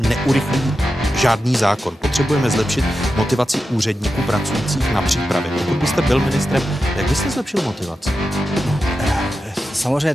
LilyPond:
<<
  \new Staff \with { instrumentName = "Overdriven electric guitar" } { \clef bass \time 4/4 \key f \lydian \tempo 4 = 120 <g, d g>4 <g, d>8 <f, c f>8 <g, d g>8 r4. | <g, d g>4 <g, d>8 <f, c f>8 <g, d g>8 r4. | <g, d g>4 <g, d>8 <f, c f>8 <f c' f'>4. <d a d'>8 | <g, d g>4 <g, d>8 <f, c f>8 <g, d g>8 r4. |
<g, d g>4 <g, d>8 <f, c f>8 <g, d g>8 r4. | }
  \new Staff \with { instrumentName = "Fingered electric bass" } { \clef bass \time 4/4 \key f \lydian g,,4 g,,8 f,,8 g,,8 r4. | g,,4 g,,8 f,,8 g,,8 r4. | g,,4 g,,8 f,,8 f,4. d,8 | g,,4 g,,8 f,,8 g,,8 r4. |
g,,4 g,,8 f,,8 g,,8 r4. | }
  \new DrumStaff \with { instrumentName = "Drums" } \drummode { \time 4/4 <hh bd>8 hh8 <hh sn>8 <hh bd>8 <hh bd>8 hh8 <hh sn>8 <hh sn>8 | <hh bd>8 hh8 <hh sn>16 sn16 <hh bd>8 <hh bd>8 hh8 <hh sn>8 hh8 | <hh bd>8 hh16 sn16 <hh sn>8 <hh bd>8 <hh bd>8 hh8 sn16 tommh16 toml16 tomfh16 | <hh bd>8 hh8 <hh sn>16 sn16 <hh bd>8 <hh bd>8 hh8 <hh sn>8 hh8 |
<hh bd>8 hh16 sn16 <hh sn>8 <hh bd>8 <hh bd>8 hh8 <hh sn>8 hh8 | }
>>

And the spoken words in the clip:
neurychlí žádný zákon. Potřebujeme zlepšit motivaci úředníků pracujících na přípravě. Pokud byste byl ministrem, jak byste zlepšil motivaci? No, eh, samozřejmě